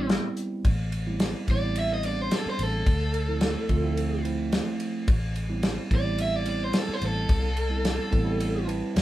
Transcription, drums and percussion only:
0.09 snare loud
0.09 closed hi-hat medium
0.37 closed hi-hat medium
0.65 kick loud
0.65 ride medium
0.92 ride medium
1.20 snare loud
1.20 ride medium
1.48 kick medium
1.48 ride medium
1.76 ride medium
2.03 ride medium
2.31 snare loud
2.31 ride loud
2.59 ride medium
2.86 kick loud
2.86 ride medium
3.14 ride medium
3.41 snare loud
3.41 ride medium
3.69 kick medium
3.69 ride medium
3.97 ride medium
4.25 ride medium
4.52 snare loud
4.52 ride medium
4.80 ride medium
5.08 kick loud
5.08 ride medium
5.36 ride medium
5.63 snare loud
5.63 ride medium
5.91 kick medium
5.91 ride medium
6.18 ride medium
6.46 ride medium
6.73 snare loud
6.73 ride loud
7.01 ride medium
7.29 kick loud
7.29 ride medium
7.57 ride medium
7.85 snare loud
7.85 ride loud
8.12 kick medium
8.12 ride medium
8.40 ride medium
8.69 ride medium
8.96 snare loud
8.96 ride medium

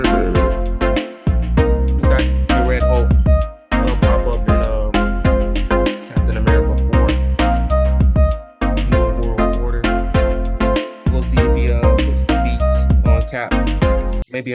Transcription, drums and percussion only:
0.04 snare loud
0.04 closed hi-hat medium
0.35 kick loud
0.35 closed hi-hat medium
0.66 closed hi-hat soft
0.96 snare loud
0.96 closed hi-hat medium
1.27 kick loud
1.27 closed hi-hat medium
1.58 kick loud
1.58 closed hi-hat medium
1.88 closed hi-hat medium
2.03 kick loud
2.19 snare loud
2.19 closed hi-hat medium
2.49 snare loud
2.49 closed hi-hat medium
2.80 closed hi-hat medium
3.11 kick loud
3.11 closed hi-hat medium
3.26 kick loud
3.41 closed hi-hat medium
3.72 closed hi-hat medium
3.87 snare medium
4.02 kick loud
4.02 closed hi-hat medium
4.33 closed hi-hat medium
4.48 kick loud
4.63 closed hi-hat medium
4.94 snare loud
4.94 closed hi-hat medium
5.25 kick loud
5.25 closed hi-hat medium
5.55 snare medium
5.55 closed hi-hat medium
5.71 cross-stick medium
5.86 snare loud
5.86 closed hi-hat medium
6.17 kick loud
6.17 closed hi-hat medium
6.47 kick loud
6.47 closed hi-hat medium
6.78 closed hi-hat medium
6.93 kick loud
7.08 snare loud
7.08 closed hi-hat medium
7.39 snare loud
7.39 closed hi-hat medium
7.70 closed hi-hat medium
8.00 kick medium
8.00 closed hi-hat soft
8.16 kick loud
8.31 closed hi-hat medium
8.62 closed hi-hat medium
8.77 snare medium
8.92 kick loud
8.92 closed hi-hat medium
9.23 closed hi-hat medium
9.53 closed hi-hat medium
9.84 snare loud
9.84 closed hi-hat medium
10.15 kick loud
10.15 closed hi-hat medium
10.45 closed hi-hat medium
10.76 snare loud
10.76 closed hi-hat medium
11.06 kick loud
11.06 closed hi-hat medium
11.37 kick loud
11.37 closed hi-hat medium
11.68 closed hi-hat medium
11.83 kick loud
11.98 snare loud
11.98 closed hi-hat medium
12.29 snare loud
12.29 closed hi-hat medium
12.60 closed hi-hat medium
12.90 kick loud
12.90 closed hi-hat medium
13.06 kick loud
13.21 closed hi-hat medium
13.51 closed hi-hat medium
13.67 snare medium
13.82 kick loud
13.82 closed hi-hat medium
14.13 closed hi-hat medium

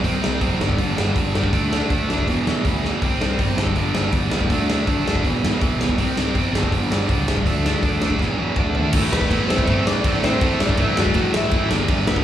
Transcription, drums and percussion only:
0.04 kick loud
0.04 open hi-hat medium
0.24 snare loud
0.41 kick loud
0.41 open hi-hat medium
0.61 snare loud
0.69 kick medium
0.78 kick medium
0.78 open hi-hat medium
0.98 snare loud
1.16 kick loud
1.16 open hi-hat medium
1.35 snare loud
1.44 kick medium
1.53 kick loud
1.53 open hi-hat medium
1.73 snare loud
1.90 kick loud
1.90 open hi-hat medium
2.10 snare loud
2.18 kick medium
2.28 kick medium
2.28 open hi-hat soft
2.47 snare loud
2.65 kick loud
2.65 open hi-hat medium
2.84 snare medium
3.02 kick loud
3.02 open hi-hat medium
3.21 snare loud
3.39 kick loud
3.39 open hi-hat medium
3.58 snare loud
3.67 kick medium
3.75 kick medium
3.75 open hi-hat medium
3.95 snare loud
4.12 kick loud
4.12 open hi-hat medium
4.31 snare loud
4.41 kick medium
4.50 kick loud
4.50 open hi-hat medium
4.70 snare loud
4.87 kick loud
4.87 open hi-hat medium
5.08 snare loud
5.15 kick medium
5.25 kick medium
5.25 open hi-hat soft
5.45 snare loud
5.62 kick loud
5.62 open hi-hat medium
5.81 snare loud
5.89 kick medium
5.98 kick loud
5.98 open hi-hat medium
6.17 snare loud
6.35 kick loud
6.35 open hi-hat medium
6.55 snare loud
6.63 kick medium
6.72 kick medium
6.72 open hi-hat medium
6.92 snare loud
7.09 kick loud
7.09 open hi-hat medium
7.28 snare loud
7.37 kick medium
7.46 kick medium
7.46 open hi-hat medium
7.66 snare loud
7.83 kick loud
7.83 open hi-hat soft
8.02 snare loud
8.10 kick medium
8.19 kick medium
8.19 snare medium
8.56 kick loud
8.56 mid tom medium
8.75 floor tom medium
8.93 kick loud
8.93 crash loud
8.93 crash medium
9.13 snare loud
9.21 kick medium
9.31 kick medium
9.31 crash medium
9.50 snare loud
9.58 kick medium
9.67 kick medium
9.67 crash medium
9.87 snare loud
10.04 kick loud
10.04 crash medium
10.24 snare loud
10.41 kick loud
10.41 crash medium
10.60 snare loud
10.69 kick loud
10.77 kick loud
10.77 crash medium
10.97 snare loud
11.06 kick medium
11.14 kick loud
11.14 crash medium
11.34 snare loud
11.51 kick loud
11.51 crash medium
11.71 snare loud
11.88 kick loud
11.88 crash medium
12.07 snare loud
12.16 kick medium

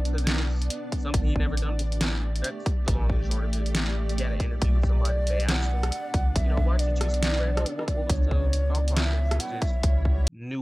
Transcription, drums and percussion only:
0.05 closed hi-hat medium
0.18 closed hi-hat medium
0.27 snare loud
0.27 closed hi-hat medium
0.62 closed hi-hat soft
0.70 closed hi-hat medium
0.92 kick medium
0.92 closed hi-hat soft
1.14 kick loud
1.14 closed hi-hat medium
1.36 kick medium
1.57 closed hi-hat medium
1.79 closed hi-hat soft
1.92 closed hi-hat soft
2.01 snare loud
2.01 closed hi-hat medium
2.36 closed hi-hat medium
2.44 closed hi-hat medium
2.66 kick loud
2.66 closed hi-hat soft
2.88 kick loud
2.88 closed hi-hat medium
3.10 kick medium
3.31 closed hi-hat medium
3.53 closed hi-hat soft
3.66 closed hi-hat soft
3.75 snare loud
3.75 closed hi-hat medium
4.09 closed hi-hat soft
4.18 closed hi-hat medium
4.40 kick medium
4.40 closed hi-hat soft
4.62 kick loud
4.62 closed hi-hat medium
4.83 kick medium
5.05 closed hi-hat medium
5.27 closed hi-hat soft
5.40 closed hi-hat soft
5.49 cross-stick medium
5.49 snare loud
5.49 closed hi-hat medium
5.83 cross-stick medium
5.83 closed hi-hat soft
5.92 closed hi-hat medium
6.14 kick loud
6.14 closed hi-hat soft
6.36 kick loud
6.36 closed hi-hat medium
6.57 kick medium
6.79 closed hi-hat medium
7.01 cross-stick medium
7.01 closed hi-hat medium
7.14 closed hi-hat medium
7.23 snare loud
7.23 closed hi-hat medium
7.57 cross-stick medium
7.57 closed hi-hat medium
7.66 closed hi-hat medium
7.79 cross-stick medium
7.88 kick medium
7.88 closed hi-hat medium
8.10 kick loud
8.10 closed hi-hat medium
8.31 kick medium
8.53 closed hi-hat medium
8.75 closed hi-hat medium
8.88 closed hi-hat medium
8.97 cross-stick medium
8.97 snare loud
8.97 closed hi-hat medium
9.31 cross-stick medium
9.31 closed hi-hat medium
9.40 closed hi-hat medium
9.62 kick loud
9.62 closed hi-hat medium
9.83 kick loud
9.83 closed hi-hat medium
10.05 kick medium

